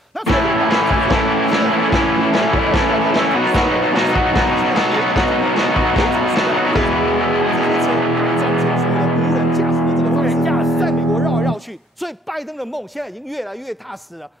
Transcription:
0.27 overdriven electric guitar A2 E3 A3 C#4 E4, kick, snare, crash
0.69 overdriven electric guitar A2 E3 A3 C#4 E4, snare, crash
0.90 overdriven electric guitar A2 E3 A3 C#4 E4, kick
1.10 overdriven electric guitar A2 E3 A3 C#4 E4, kick, snare, crash
1.50 overdriven electric guitar A2 E3 A3 C#4 E4, snare, crash
1.72 overdriven electric guitar A2 E3 A3 C#4 E4
1.92 overdriven electric guitar A2 E3 A3 C#4 E4, kick, snare, crash
2.32 overdriven electric guitar A2 E3 A3 C#4 E4, snare, crash
2.53 overdriven electric guitar A2 E3 A3 C#4 E4, kick
2.72 overdriven electric guitar A2 E3 A3 C#4 E4, kick, snare, crash
3.14 overdriven electric guitar A2 E3 A3 C#4 E4, snare, crash
3.34 overdriven electric guitar B2 F#3 B3 D#4 F#4
3.54 overdriven electric guitar B2 F#3 B3 D#4 F#4, kick, snare, crash
3.93 overdriven electric guitar B2 F#3 B3 D#4 F#4, crash
3.97 snare
4.14 overdriven electric guitar B2 F#3 B3 D#4 F#4, kick
4.33 overdriven electric guitar B2 F#3 B3 D#4 F#4, kick, snare, crash
4.74 overdriven electric guitar B2 F#3 B3 D#4 F#4, snare, crash
4.94 overdriven electric guitar B2 F#3 B3 D#4 F#4
5.14 overdriven electric guitar B2 F#3 B3 D#4 F#4, kick, snare, crash
5.54 overdriven electric guitar B2 F#3 B3 D#4 F#4, snare, crash
5.74 overdriven electric guitar B2 F#3 B3 D#4 F#4, kick
5.93 overdriven electric guitar B2 F#3 B3 D#4 F#4, kick, crash
5.98 snare
6.34 overdriven electric guitar B2 F#3 B3 D#4 F#4, snare, crash
6.55 overdriven electric guitar B2 F#3 B3 D#4 F#4
6.73 overdriven electric guitar E2 B2 E3 G#3 B3, kick, floor tom, splash
6.77 overdriven electric guitar E4

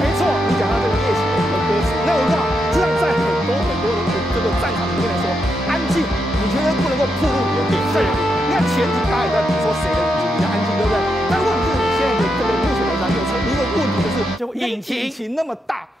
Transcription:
0.04 picked electric bass G1, overdriven electric guitar B3 D4 G4, trumpet G4, kick, open hi-hat
0.26 picked electric bass G1, overdriven electric guitar B3 D4 G4
0.48 picked electric bass G1, overdriven electric guitar B3 D4 G4, snare, open hi-hat
0.70 picked electric bass G1, overdriven electric guitar B3 D4 G4, kick
0.91 picked electric bass G1, overdriven electric guitar B3 D4, trumpet A4, kick, open hi-hat
0.95 overdriven electric guitar G4
1.15 picked electric bass G1, overdriven electric guitar B3 D4 G4
1.37 picked electric bass G1, overdriven electric guitar B3 D4 G4, snare, open hi-hat
1.60 picked electric bass E2, overdriven electric guitar B3 D4 G4
1.81 picked electric bass D#2, overdriven electric guitar A#3 D#4 G4, trumpet A4, kick, open hi-hat
2.05 picked electric bass D#2, overdriven electric guitar A#3 D#4 G4
2.28 picked electric bass D#2, overdriven electric guitar A#3 D#4 G4, snare, open hi-hat
2.50 overdriven electric guitar A#3 D#4 G4, kick
2.72 picked electric bass D#2, overdriven electric guitar A#3 D#4 G4, trumpet A#4, kick, open hi-hat
2.95 picked electric bass D#2, overdriven electric guitar A#3 D#4 G4
3.07 snare
3.17 picked electric bass D#2, overdriven electric guitar A#3 D#4 G4, snare, open hi-hat
3.40 picked electric bass G2, overdriven electric guitar A#3 D#4 G4
3.63 picked electric bass F1, overdriven electric guitar F3 C4 F4 G4, kick, open hi-hat
3.85 picked electric bass F1, overdriven electric guitar F3 C4 F4 G4
4.07 picked electric bass F1, overdriven electric guitar F3 C4 F4 G4, snare, open hi-hat
4.30 picked electric bass F1, overdriven electric guitar F3 C4 F4 G4, kick
4.52 picked electric bass F1, overdriven electric guitar F3 C4 F4 G4, kick, open hi-hat
4.75 picked electric bass F1, overdriven electric guitar F3 C4 F4 G4
4.87 snare
4.98 picked electric bass F1, overdriven electric guitar F3 C4 F4 G4, snare, open hi-hat
5.21 picked electric bass F1, overdriven electric guitar F3 C4 F4 G4
5.42 picked electric bass C2, overdriven electric guitar G3 C4 E4 G4, kick, open hi-hat
5.67 picked electric bass C2, overdriven electric guitar G3 C4 E4 G4
5.89 picked electric bass C2, overdriven electric guitar G3 C4 E4 G4, snare, open hi-hat
6.10 overdriven electric guitar G3 C4 E4 G4, kick
6.34 picked electric bass C2, overdriven electric guitar G3 C4 E4 G4, kick, open hi-hat
6.56 picked electric bass C2, overdriven electric guitar G3 C4 E4 G4
6.68 snare
6.78 picked electric bass C2, overdriven electric guitar G3 C4 E4 G4, snare, open hi-hat
7.01 picked electric bass F#1, overdriven electric guitar G3 C4 E4 G4
7.23 picked electric bass G1, overdriven electric guitar B3 D4 G4, trumpet G4, kick, open hi-hat
7.45 overdriven electric guitar B3 D4 G4
7.68 picked electric bass G1, overdriven electric guitar B3 D4 G4, trumpet A4, snare, open hi-hat
7.90 overdriven electric guitar B3 D4 G4, trumpet A4
8.03 kick
8.13 picked electric bass G1, overdriven electric guitar B3 D4 G4, trumpet A4, kick, open hi-hat
8.35 picked electric bass D2, overdriven electric guitar B3 D4 G4
8.58 picked electric bass F2, overdriven electric guitar B3 D4 G4, trumpet B4, snare, open hi-hat
8.81 overdriven electric guitar B3 D4 G4, trumpet A4
9.04 picked electric bass D#2, overdriven electric guitar A#3 D#4 G4, trumpet G4, kick, open hi-hat
9.25 overdriven electric guitar A#3 D#4 G4
9.30 trumpet D#4
9.48 picked electric bass D#2, overdriven electric guitar A#3 D#4 G4, snare, open hi-hat
9.71 overdriven electric guitar A#3 D#4 G4
9.83 kick
9.93 picked electric bass D#2, overdriven electric guitar A#3 D#4 G4, kick, open hi-hat
10.17 picked electric bass A#2, overdriven electric guitar A#3 D#4 G4
10.38 picked electric bass G2, overdriven electric guitar A#3 D#4 G4, snare, open hi-hat
10.62 overdriven electric guitar A#3 D#4 G4
10.84 picked electric bass F1, overdriven electric guitar F3 C4 F4 G4, trumpet G4, kick, open hi-hat
11.06 overdriven electric guitar F3 C4 F4 G4
11.29 picked electric bass F1, overdriven electric guitar F3 C4 F4 G4, trumpet A4, snare, open hi-hat
11.51 overdriven electric guitar F3 C4 F4 G4
11.63 kick
11.73 picked electric bass F1, overdriven electric guitar F3 C4 F4 G4, trumpet A4, kick, open hi-hat
11.95 picked electric bass C2, overdriven electric guitar F3 C4 F4 G4
12.18 picked electric bass B1, overdriven electric guitar F3 C4 F4 G4, trumpet B4, snare, open hi-hat
12.42 overdriven electric guitar F3 C4 F4 G4, trumpet A4
12.63 picked electric bass C2, overdriven electric guitar G3 C4 E4 G4, kick, open hi-hat
12.68 trumpet G4
12.85 overdriven electric guitar G3 C4 E4 G4, trumpet E4
13.07 picked electric bass C2, overdriven electric guitar G3 C4 E4 G4, snare, open hi-hat
13.29 overdriven electric guitar G3 C4 E4 G4
13.42 kick
13.52 picked electric bass C2, overdriven electric guitar G3 C4 E4 G4, kick, open hi-hat
13.74 picked electric bass G2, overdriven electric guitar G3 C4 E4 G4
13.97 picked electric bass F#1, overdriven electric guitar G3 C4 E4 G4, snare, open hi-hat
14.21 overdriven electric guitar G3 C4 E4 G4

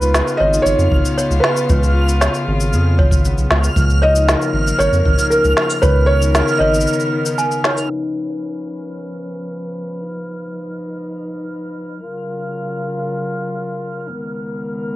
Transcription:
Already playing: analog synth bass C#2, harp C#3 B3 D#4 F4 A#4, string quartet C#3 B3 F4, felt piano B4, synth texture F6
0.02 cabasa
0.14 harp G#4, snare, cabasa
0.28 cabasa
0.37 analog synth bass G#1, harp D#4, toy piano C#5, felt piano D#5
0.53 harp F4, cabasa
0.62 analog synth bass G#1, harp G#4, felt piano C#5, cabasa
0.78 analog synth bass F2, cabasa
0.91 analog synth bass G#1, harp F4, kick
1.05 cabasa
1.18 harp B3, toy piano C#5, cabasa
1.31 analog synth bass C#2, cabasa
1.40 harp F4, felt piano B4, snare
1.56 cabasa
1.69 analog synth bass C#2, harp C#3, kick, cabasa
1.83 cabasa
1.95 harp F4
2.09 cabasa
2.21 harp G#4, toy piano C#5, snare, cabasa
2.34 cabasa
2.47 analog synth bass G#1, harp F4
2.60 cabasa
2.73 analog synth bass F2, harp G#4, cabasa
2.99 analog synth bass G#1, harp F4, toy piano C#5, kick
3.11 kick, cabasa
3.25 harp B3, cabasa
3.38 analog synth bass B1, cabasa
3.51 analog synth bass C#2, harp F4, snare
3.64 cabasa
3.76 analog synth bass C#2, harp C#3, string quartet F3 A#3, kick, cabasa
3.90 cabasa
4.02 harp D#4, toy piano C#5, felt piano D#5
4.16 harp F4, cabasa
4.28 harp A#4, snare, cabasa
4.42 cabasa
4.53 analog synth bass G#1, harp F4
4.67 cabasa
4.79 analog synth bass G#1, harp A#4, felt piano C#5, toy piano C#5, cabasa
4.93 analog synth bass F2, cabasa
5.05 analog synth bass G#1, harp D#4, kick
5.18 harp F4, cabasa
5.30 harp C#4, felt piano A#4, cabasa
5.44 analog synth bass C#2, cabasa
5.57 harp F4, snare
5.70 cabasa
5.82 analog synth bass C#2, harp C#3, string quartet D#3 B3 A#4, felt piano B4, toy piano C#5, kick, cabasa
6.06 harp D#4, felt piano C#5
6.22 cabasa
6.35 harp A#4, snare, cabasa
6.48 cabasa
6.58 analog synth bass G#1, harp D#4, toy piano C#5, felt piano D#5
6.74 cabasa
6.81 cabasa
6.87 harp A#4, cabasa
6.93 cabasa
7.00 cabasa
7.12 harp D#4
7.26 cabasa
7.38 harp B3, toy piano G#5, cabasa
7.52 cabasa
7.64 harp D#4, toy piano C#5, snare
7.77 cabasa
7.89 string quartet F3 C#4 B4, synth texture F6
9.78 cabasa
9.85 cabasa
9.98 string quartet D#4
10.36 cabasa
10.49 cabasa
10.88 cabasa
11.52 cabasa
11.91 cabasa
12.04 string quartet C#3 F#3 F4 A#4
14.10 string quartet C#2 D#3 B3 A#4
14.24 cabasa
14.50 cabasa
14.62 cabasa

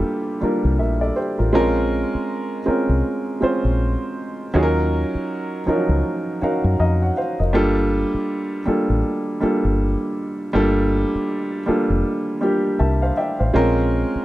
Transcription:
Already playing: upright piano G3 A3 A#3 D4 F4 G4 A4
0.41 upright piano G3 A#3 D4 F4 A#4, muted fingered electric bass stroke
0.65 fingered electric bass C2
0.79 fingered electric bass A#1, upright piano A#4 E5
1.01 upright piano A4 D5
1.16 upright piano G4 C5
1.39 fingered electric bass A1, upright piano F4 A#4
1.53 fingered electric bass A#1, upright piano G#3 C4 C#4 F4 A#4
2.15 muted fingered electric bass stroke
2.66 upright piano G#3 C4 C#4 F4 A#4, muted fingered electric bass stroke
2.89 fingered electric bass C2
3.41 upright piano G#3 C4 C#4 F4 C5, muted fingered electric bass stroke
3.65 fingered electric bass A#1
4.54 fingered electric bass D#2, upright piano F#3 C#4 D#4 F4 G#4
4.63 upright piano A#4
5.15 muted fingered electric bass stroke
5.66 upright piano F3 C#4 D#4 F4 A#4, muted fingered electric bass stroke
5.73 upright piano F#3
5.89 fingered electric bass C#2
6.41 upright piano C#4 D#4 F#4 A#4 F5 F#5, muted fingered electric bass stroke
6.64 fingered electric bass F#2
6.80 fingered electric bass F2, upright piano D#5 F5 A#5
7.02 upright piano C#5 F#5
7.17 upright piano C5 F5
7.40 fingered electric bass F1, upright piano A#4 D#5
7.53 fingered electric bass G1, upright piano G3 A#3 D4 F4 A4
8.14 muted fingered electric bass stroke
8.66 upright piano G3 A#3 D4 F4 A4, muted fingered electric bass stroke
8.90 fingered electric bass A1
9.40 upright piano G3 A#3 D4 F4 A4, muted fingered electric bass stroke
9.65 fingered electric bass G1
10.53 fingered electric bass G1, upright piano G3 A#3 D4 F4 A4
11.15 muted fingered electric bass stroke
11.66 upright piano G3 A#3 D4 F4 A4, muted fingered electric bass stroke
11.90 fingered electric bass F1
12.41 upright piano G3 A#3 D4 F4 G4
12.79 fingered electric bass C2, upright piano A#4 E5 A5
13.02 upright piano C5 F5
13.17 upright piano D5 E5 G5
13.39 fingered electric bass A1, upright piano C5 F5
13.54 fingered electric bass A#1, upright piano G#3 C4 C#4 F4 A#4
14.15 muted fingered electric bass stroke

